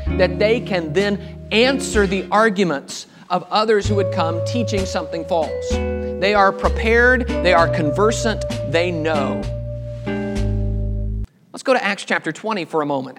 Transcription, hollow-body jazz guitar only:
0.07 2.90 D#3 soft
0.07 1.62 F#3 soft
0.07 1.65 C#4 soft
0.12 1.66 F4 soft
1.63 2.90 F#3 soft
1.63 2.91 C#4 soft
1.63 2.91 F4 soft
5.72 7.16 G#3 soft
5.72 7.17 B3 medium
5.72 7.17 F#4 medium
7.29 8.45 B3 medium
7.29 8.45 D4 medium
7.29 8.45 A4 medium
9.15 9.40 G#3 medium
9.15 9.41 D4 medium
9.15 9.41 G4 medium
10.07 11.23 G#3 medium
10.07 11.23 D4 medium
10.07 11.24 G4 medium

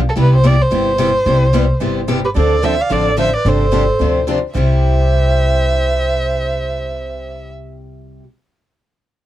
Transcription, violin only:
0.09 0.14 A4 medium
0.20 0.33 B4 medium
0.36 0.48 C5 medium
0.47 0.64 D5 loud
0.62 2.10 C5 medium
2.25 2.30 B4 medium
2.37 2.66 D5 medium
2.65 2.83 E5 medium
2.81 2.94 F5 medium
2.92 3.19 D5 medium
3.20 3.34 E5 medium
3.36 3.49 D5 medium
3.48 4.29 C5 medium
4.54 7.49 E5 medium

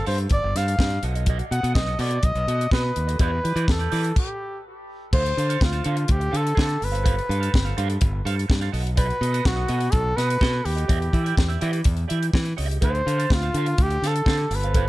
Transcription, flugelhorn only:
0.07 0.18 C5 medium
0.33 0.58 D5 loud
0.57 1.04 F5 loud
1.52 1.74 F#5 loud
1.75 1.97 D#5 loud
2.01 2.26 D5 loud
2.24 2.72 D#5 loud
2.72 3.17 B4 loud
3.21 3.72 B4 loud
3.71 4.17 A4 medium
4.18 4.62 G4 medium
5.14 5.65 C5 loud
5.63 5.86 F4 loud
5.86 6.13 F4 medium
6.11 6.38 G4 loud
6.37 6.59 A4 loud
6.60 6.86 A4 medium
6.84 7.79 B4 medium
8.98 9.48 B4 loud
9.46 9.92 F#4 loud
9.91 10.18 A4 loud
10.16 10.66 B4 loud
10.65 11.61 G4 medium
12.84 13.35 C5 loud
13.33 13.84 F4 loud
13.82 14.08 G4 loud
14.07 14.57 A4 loud
14.55 14.88 B4 medium

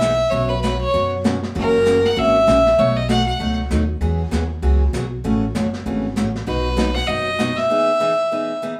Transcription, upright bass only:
0.00 0.20 B1 medium
0.32 0.81 B1 medium
0.94 1.43 F#2 medium
1.55 2.05 F#1 loud
2.17 2.43 G#1 medium
2.48 2.74 A#1 medium
2.79 3.28 B1 medium
3.40 3.66 C#2 medium
3.71 3.97 D#2 medium
4.01 4.26 E2 medium
4.32 4.58 D#2 medium
4.62 4.89 C#2 medium
4.93 5.19 B1 medium
5.25 5.49 A1 medium
5.55 5.81 F#1 medium
5.86 6.12 G#1 medium
6.17 6.43 A1 medium
6.47 6.96 B1 medium
7.08 7.58 F#1 medium

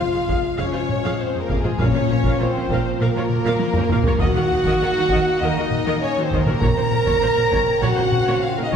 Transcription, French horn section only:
0.00 0.60 F4 loud
0.61 1.21 C#4 loud
1.22 1.41 C4 medium
1.40 1.60 A#3 medium
1.60 1.80 G#3 medium
1.80 2.39 C#4 loud
2.40 2.83 C4 loud
3.00 4.19 A#3 loud
4.22 5.42 F#4 loud
5.41 6.02 D#4 loud
6.00 6.21 C#4 loud
6.22 6.42 C4 loud
6.42 6.62 A#3 loud
6.60 7.81 A#4 loud
7.83 8.43 F#4 loud
8.41 8.62 F4 loud
8.60 8.76 D#4 medium

